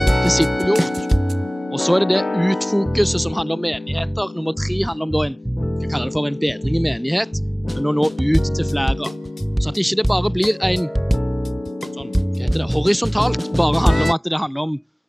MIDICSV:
0, 0, Header, 1, 6, 480
1, 0, Start_track
1, 0, Tempo, 689655
1, 48, Time_signature, 4, 2, 24, 8
1, 9843, End_track
2, 0, Start_track
2, 0, Title_t, "Muted trumpet"
2, 0, Program_c, 0, 59
2, 0, Note_on_c, 0, 78, 116
2, 1470, Note_off_c, 0, 78, 0
2, 9661, Note_on_c, 0, 76, 106
2, 9843, Note_off_c, 0, 76, 0
2, 9843, End_track
3, 0, Start_track
3, 0, Title_t, "Tine electric piano"
3, 0, Program_c, 1, 4
3, 0, Control_c, 1, 64, 127
3, 43, Note_on_c, 1, 54, 104
3, 50, Note_on_c, 1, 59, 92
3, 53, Note_on_c, 1, 61, 99
3, 58, Control_c, 1, 64, 0
3, 58, Note_on_c, 1, 63, 92
3, 64, Note_on_c, 1, 69, 110
3, 181, Control_c, 1, 64, 127
3, 831, Note_off_c, 1, 54, 0
3, 834, Note_off_c, 1, 59, 0
3, 836, Note_off_c, 1, 61, 0
3, 838, Note_off_c, 1, 63, 0
3, 841, Note_off_c, 1, 69, 0
3, 1241, Note_on_c, 1, 54, 88
3, 1247, Note_on_c, 1, 59, 74
3, 1251, Note_on_c, 1, 61, 73
3, 1258, Note_on_c, 1, 63, 83
3, 1262, Note_on_c, 1, 66, 93
3, 1483, Note_off_c, 1, 59, 0
3, 1484, Note_on_c, 1, 55, 82
3, 1485, Note_off_c, 1, 54, 0
3, 1490, Note_off_c, 1, 61, 0
3, 1491, Note_on_c, 1, 59, 73
3, 1493, Note_off_c, 1, 63, 0
3, 1493, Note_on_c, 1, 79, 69
3, 1494, Note_on_c, 1, 62, 71
3, 1495, Note_off_c, 1, 66, 0
3, 1496, Control_c, 1, 64, 0
3, 1500, Note_on_c, 1, 63, 78
3, 1505, Note_on_c, 1, 69, 90
3, 1624, Control_c, 1, 64, 127
3, 1714, Note_off_c, 1, 79, 0
3, 1731, Note_on_c, 1, 83, 75
3, 1884, Note_off_c, 1, 55, 0
3, 1888, Note_off_c, 1, 59, 0
3, 1889, Note_off_c, 1, 62, 0
3, 1892, Note_off_c, 1, 63, 0
3, 1895, Note_off_c, 1, 69, 0
3, 1952, Note_on_c, 1, 52, 58
3, 1953, Note_off_c, 1, 83, 0
3, 1963, Note_on_c, 1, 57, 55
3, 1973, Note_on_c, 1, 62, 50
3, 1977, Control_c, 1, 64, 0
3, 1981, Note_on_c, 1, 67, 55
3, 1993, Note_on_c, 1, 71, 70
3, 2117, Control_c, 1, 64, 127
3, 3852, Note_off_c, 1, 52, 0
3, 3858, Note_off_c, 1, 57, 0
3, 3863, Note_off_c, 1, 62, 0
3, 3867, Note_off_c, 1, 67, 0
3, 3873, Note_off_c, 1, 71, 0
3, 3874, Note_on_c, 1, 52, 59
3, 3884, Note_on_c, 1, 57, 59
3, 3896, Note_on_c, 1, 62, 55
3, 3904, Note_on_c, 1, 67, 52
3, 3916, Note_on_c, 1, 69, 67
3, 5293, Note_off_c, 1, 52, 0
3, 5298, Note_off_c, 1, 57, 0
3, 5304, Note_off_c, 1, 62, 0
3, 5308, Note_off_c, 1, 67, 0
3, 5314, Note_off_c, 1, 69, 0
3, 5319, Note_on_c, 1, 52, 43
3, 5323, Note_on_c, 1, 57, 44
3, 5329, Note_on_c, 1, 62, 40
3, 5334, Note_on_c, 1, 67, 41
3, 5340, Note_on_c, 1, 71, 56
3, 5794, Note_on_c, 1, 51, 60
3, 5803, Note_on_c, 1, 56, 61
3, 5804, Note_off_c, 1, 52, 0
3, 5806, Note_off_c, 1, 57, 0
3, 5809, Note_off_c, 1, 62, 0
3, 5811, Note_off_c, 1, 67, 0
3, 5813, Note_on_c, 1, 61, 54
3, 5814, Note_off_c, 1, 71, 0
3, 5817, Control_c, 1, 64, 0
3, 5824, Note_on_c, 1, 66, 55
3, 5834, Note_on_c, 1, 70, 70
3, 5940, Control_c, 1, 64, 127
3, 7233, Note_off_c, 1, 70, 0
3, 7253, Note_on_c, 1, 73, 48
3, 7258, Note_on_c, 1, 68, 38
3, 7375, Note_off_c, 1, 73, 0
3, 7378, Note_off_c, 1, 68, 0
3, 7384, Note_on_c, 1, 75, 51
3, 7386, Note_on_c, 1, 70, 45
3, 7485, Note_off_c, 1, 75, 0
3, 7487, Note_off_c, 1, 70, 0
3, 7495, Note_on_c, 1, 76, 55
3, 7499, Note_on_c, 1, 70, 51
3, 7616, Note_off_c, 1, 76, 0
3, 7619, Note_off_c, 1, 70, 0
3, 7621, Note_on_c, 1, 73, 54
3, 7625, Note_on_c, 1, 68, 48
3, 7693, Note_off_c, 1, 51, 0
3, 7698, Note_off_c, 1, 56, 0
3, 7703, Note_off_c, 1, 61, 0
3, 7708, Note_off_c, 1, 66, 0
3, 7710, Note_on_c, 1, 54, 62
3, 7721, Note_on_c, 1, 59, 51
3, 7730, Note_on_c, 1, 61, 56
3, 7736, Control_c, 1, 64, 0
3, 7742, Note_on_c, 1, 63, 58
3, 7753, Note_on_c, 1, 69, 76
3, 7843, Control_c, 1, 64, 127
3, 7848, Note_off_c, 1, 73, 0
3, 7851, Note_off_c, 1, 68, 0
3, 9131, Note_off_c, 1, 54, 0
3, 9137, Note_off_c, 1, 59, 0
3, 9141, Note_off_c, 1, 61, 0
3, 9147, Note_off_c, 1, 63, 0
3, 9153, Note_off_c, 1, 69, 0
3, 9158, Note_on_c, 1, 55, 64
3, 9163, Note_on_c, 1, 59, 58
3, 9168, Note_on_c, 1, 62, 56
3, 9176, Note_on_c, 1, 63, 49
3, 9177, Control_c, 1, 64, 0
3, 9179, Note_on_c, 1, 69, 69
3, 9315, Control_c, 1, 64, 127
3, 9636, Note_on_c, 1, 52, 92
3, 9640, Note_off_c, 1, 62, 0
3, 9641, Note_on_c, 1, 57, 86
3, 9643, Note_off_c, 1, 55, 0
3, 9646, Note_off_c, 1, 59, 0
3, 9648, Note_on_c, 1, 62, 78
3, 9652, Note_off_c, 1, 63, 0
3, 9652, Note_on_c, 1, 67, 78
3, 9653, Note_off_c, 1, 69, 0
3, 9657, Control_c, 1, 64, 0
3, 9657, Note_on_c, 1, 71, 94
3, 9769, Control_c, 1, 64, 127
3, 9843, Note_off_c, 1, 52, 0
3, 9843, Note_off_c, 1, 57, 0
3, 9843, Note_off_c, 1, 62, 0
3, 9843, Note_off_c, 1, 67, 0
3, 9843, Note_off_c, 1, 71, 0
3, 9843, End_track
4, 0, Start_track
4, 0, Title_t, "Fingered electric bass"
4, 0, Program_c, 2, 33
4, 59, Note_on_c, 2, 35, 95
4, 364, Note_off_c, 2, 35, 0
4, 784, Note_on_c, 2, 42, 102
4, 977, Note_off_c, 2, 42, 0
4, 1988, Note_on_c, 2, 28, 77
4, 2289, Note_off_c, 2, 28, 0
4, 2706, Note_on_c, 2, 30, 66
4, 2898, Note_off_c, 2, 30, 0
4, 3183, Note_on_c, 2, 31, 67
4, 3377, Note_off_c, 2, 31, 0
4, 3555, Note_on_c, 2, 30, 64
4, 3639, Note_off_c, 2, 30, 0
4, 3795, Note_on_c, 2, 35, 60
4, 3903, Note_on_c, 2, 28, 75
4, 3913, Note_off_c, 2, 35, 0
4, 4206, Note_off_c, 2, 28, 0
4, 4618, Note_on_c, 2, 35, 74
4, 4814, Note_off_c, 2, 35, 0
4, 5101, Note_on_c, 2, 31, 76
4, 5405, Note_off_c, 2, 31, 0
4, 5820, Note_on_c, 2, 30, 85
4, 6124, Note_off_c, 2, 30, 0
4, 6545, Note_on_c, 2, 32, 67
4, 6738, Note_off_c, 2, 32, 0
4, 7000, Note_on_c, 2, 34, 65
4, 7203, Note_off_c, 2, 34, 0
4, 7398, Note_on_c, 2, 32, 65
4, 7481, Note_off_c, 2, 32, 0
4, 7631, Note_on_c, 2, 30, 67
4, 7741, Note_off_c, 2, 30, 0
4, 7741, Note_on_c, 2, 35, 83
4, 8045, Note_off_c, 2, 35, 0
4, 8464, Note_on_c, 2, 42, 78
4, 8657, Note_off_c, 2, 42, 0
4, 8691, Note_on_c, 2, 39, 73
4, 8799, Note_off_c, 2, 39, 0
4, 8830, Note_on_c, 2, 35, 77
4, 8916, Note_off_c, 2, 35, 0
4, 9074, Note_on_c, 2, 33, 79
4, 9158, Note_off_c, 2, 33, 0
4, 9179, Note_on_c, 2, 35, 81
4, 9284, Note_off_c, 2, 35, 0
4, 9421, Note_on_c, 2, 35, 77
4, 9615, Note_off_c, 2, 35, 0
4, 9657, Note_on_c, 2, 28, 87
4, 9843, Note_off_c, 2, 28, 0
4, 9843, End_track
5, 0, Start_track
5, 0, Title_t, "Muted fingered electric bass strokes"
5, 438, Note_on_c, 9, 29, 42
5, 508, Note_off_c, 9, 29, 0
5, 676, Note_on_c, 9, 29, 39
5, 746, Note_off_c, 9, 29, 0
5, 2357, Note_on_c, 9, 29, 34
5, 2427, Note_off_c, 9, 29, 0
5, 2598, Note_on_c, 9, 29, 35
5, 2668, Note_off_c, 9, 29, 0
5, 3422, Note_on_c, 9, 29, 36
5, 3491, Note_off_c, 9, 29, 0
5, 4277, Note_on_c, 9, 29, 37
5, 4347, Note_off_c, 9, 29, 0
5, 4515, Note_on_c, 9, 29, 34
5, 4584, Note_off_c, 9, 29, 0
5, 6186, Note_on_c, 9, 29, 38
5, 6256, Note_off_c, 9, 29, 0
5, 6438, Note_on_c, 9, 29, 31
5, 6508, Note_off_c, 9, 29, 0
5, 7267, Note_on_c, 9, 29, 37
5, 7337, Note_off_c, 9, 29, 0
5, 8116, Note_on_c, 9, 29, 39
5, 8186, Note_off_c, 9, 29, 0
5, 8353, Note_on_c, 9, 29, 33
5, 8423, Note_off_c, 9, 29, 0
5, 9843, End_track
6, 0, Start_track
6, 0, Title_t, "Drums"
6, 48, Note_on_c, 9, 42, 92
6, 52, Note_on_c, 9, 36, 115
6, 52, Note_on_c, 9, 82, 67
6, 118, Note_off_c, 9, 42, 0
6, 121, Note_off_c, 9, 36, 0
6, 121, Note_off_c, 9, 82, 0
6, 171, Note_on_c, 9, 42, 43
6, 184, Note_on_c, 9, 82, 34
6, 241, Note_off_c, 9, 42, 0
6, 254, Note_off_c, 9, 82, 0
6, 288, Note_on_c, 9, 42, 66
6, 296, Note_on_c, 9, 82, 42
6, 358, Note_off_c, 9, 42, 0
6, 366, Note_off_c, 9, 82, 0
6, 417, Note_on_c, 9, 82, 41
6, 486, Note_off_c, 9, 82, 0
6, 527, Note_on_c, 9, 26, 64
6, 527, Note_on_c, 9, 82, 62
6, 537, Note_on_c, 9, 42, 80
6, 548, Note_off_c, 9, 26, 0
6, 548, Note_on_c, 9, 26, 85
6, 549, Note_on_c, 9, 38, 112
6, 597, Note_off_c, 9, 82, 0
6, 607, Note_off_c, 9, 42, 0
6, 617, Note_off_c, 9, 26, 0
6, 619, Note_off_c, 9, 38, 0
6, 658, Note_on_c, 9, 82, 43
6, 675, Note_on_c, 9, 38, 29
6, 728, Note_off_c, 9, 82, 0
6, 745, Note_off_c, 9, 38, 0
6, 762, Note_on_c, 9, 42, 78
6, 775, Note_on_c, 9, 36, 93
6, 832, Note_off_c, 9, 42, 0
6, 845, Note_off_c, 9, 36, 0
6, 903, Note_on_c, 9, 82, 42
6, 973, Note_off_c, 9, 82, 0
6, 5347, Note_on_c, 9, 38, 55
6, 5416, Note_off_c, 9, 38, 0
6, 5587, Note_on_c, 9, 38, 73
6, 5657, Note_off_c, 9, 38, 0
6, 5698, Note_on_c, 9, 43, 78
6, 5767, Note_off_c, 9, 43, 0
6, 5807, Note_on_c, 9, 42, 82
6, 5810, Note_on_c, 9, 36, 88
6, 5877, Note_off_c, 9, 42, 0
6, 5880, Note_off_c, 9, 36, 0
6, 6045, Note_on_c, 9, 42, 54
6, 6114, Note_off_c, 9, 42, 0
6, 6179, Note_on_c, 9, 36, 78
6, 6248, Note_off_c, 9, 36, 0
6, 6294, Note_on_c, 9, 42, 71
6, 6306, Note_on_c, 9, 37, 96
6, 6363, Note_off_c, 9, 42, 0
6, 6376, Note_off_c, 9, 37, 0
6, 6433, Note_on_c, 9, 37, 27
6, 6503, Note_off_c, 9, 37, 0
6, 6521, Note_on_c, 9, 42, 61
6, 6591, Note_off_c, 9, 42, 0
6, 6662, Note_on_c, 9, 36, 66
6, 6731, Note_off_c, 9, 36, 0
6, 6783, Note_on_c, 9, 42, 60
6, 6852, Note_off_c, 9, 42, 0
6, 6992, Note_on_c, 9, 36, 74
6, 7004, Note_on_c, 9, 42, 54
6, 7061, Note_off_c, 9, 36, 0
6, 7074, Note_off_c, 9, 42, 0
6, 7255, Note_on_c, 9, 42, 82
6, 7265, Note_on_c, 9, 37, 97
6, 7325, Note_off_c, 9, 42, 0
6, 7335, Note_off_c, 9, 37, 0
6, 7490, Note_on_c, 9, 42, 57
6, 7559, Note_off_c, 9, 42, 0
6, 7624, Note_on_c, 9, 36, 66
6, 7694, Note_off_c, 9, 36, 0
6, 7732, Note_on_c, 9, 36, 95
6, 7732, Note_on_c, 9, 42, 78
6, 7801, Note_off_c, 9, 42, 0
6, 7802, Note_off_c, 9, 36, 0
6, 7970, Note_on_c, 9, 42, 55
6, 8040, Note_off_c, 9, 42, 0
6, 8111, Note_on_c, 9, 42, 25
6, 8181, Note_off_c, 9, 42, 0
6, 8219, Note_on_c, 9, 42, 72
6, 8231, Note_on_c, 9, 37, 94
6, 8289, Note_off_c, 9, 42, 0
6, 8301, Note_off_c, 9, 37, 0
6, 8445, Note_on_c, 9, 42, 60
6, 8456, Note_on_c, 9, 36, 83
6, 8475, Note_on_c, 9, 37, 33
6, 8514, Note_off_c, 9, 42, 0
6, 8525, Note_off_c, 9, 36, 0
6, 8544, Note_off_c, 9, 37, 0
6, 8593, Note_on_c, 9, 42, 31
6, 8663, Note_off_c, 9, 42, 0
6, 8683, Note_on_c, 9, 36, 71
6, 8706, Note_on_c, 9, 38, 42
6, 8753, Note_off_c, 9, 36, 0
6, 8776, Note_off_c, 9, 38, 0
6, 8837, Note_on_c, 9, 38, 40
6, 8906, Note_off_c, 9, 38, 0
6, 8946, Note_on_c, 9, 38, 53
6, 9015, Note_off_c, 9, 38, 0
6, 9077, Note_on_c, 9, 38, 48
6, 9147, Note_off_c, 9, 38, 0
6, 9187, Note_on_c, 9, 38, 68
6, 9257, Note_off_c, 9, 38, 0
6, 9318, Note_on_c, 9, 38, 68
6, 9387, Note_off_c, 9, 38, 0
6, 9426, Note_on_c, 9, 38, 67
6, 9496, Note_off_c, 9, 38, 0
6, 9556, Note_on_c, 9, 38, 68
6, 9625, Note_off_c, 9, 38, 0
6, 9644, Note_on_c, 9, 49, 92
6, 9647, Note_on_c, 9, 82, 70
6, 9650, Note_on_c, 9, 36, 119
6, 9714, Note_off_c, 9, 49, 0
6, 9717, Note_off_c, 9, 82, 0
6, 9719, Note_off_c, 9, 36, 0
6, 9782, Note_on_c, 9, 82, 42
6, 9843, Note_off_c, 9, 82, 0
6, 9843, End_track
0, 0, End_of_file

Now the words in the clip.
disippelgjort. Og så er det det utfokuset som handler om menigheter. Nummer tre handler om en, en bedring i menighet, men å nå ut til flere. Så at ikke det bare blir en sånn, hva heter det, horisontalt, bare handler om at det handler om